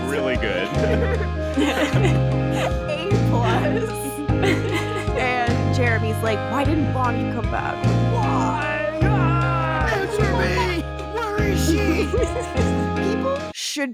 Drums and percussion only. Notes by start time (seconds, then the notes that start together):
0.35 kick, ride
0.74 snare, ride
1.14 ride
1.54 ride
1.93 kick, ride
2.31 ride
2.71 kick, ride
3.11 snare, ride
3.50 ride
3.90 ride
4.29 kick, ride
4.69 ride
5.07 kick, ride
5.47 snare, ride
5.86 ride
6.26 ride
6.65 kick, ride
7.04 ride
7.44 kick, ride
7.84 snare, ride
8.23 ride
8.62 ride
9.01 kick, ride
9.41 ride
9.81 kick, ride
10.20 snare, ride
10.60 ride
10.99 ride
11.38 kick, ride
11.78 ride
12.17 kick, ride
12.57 snare, ride
12.96 ride
13.36 snare, ride